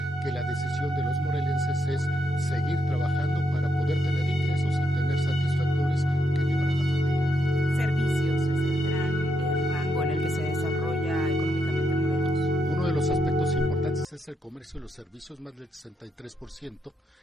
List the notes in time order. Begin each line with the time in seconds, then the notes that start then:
Already playing: F#2 C#3 E4 F#4 A4 F#5
13.71 F#2 C#3 F#5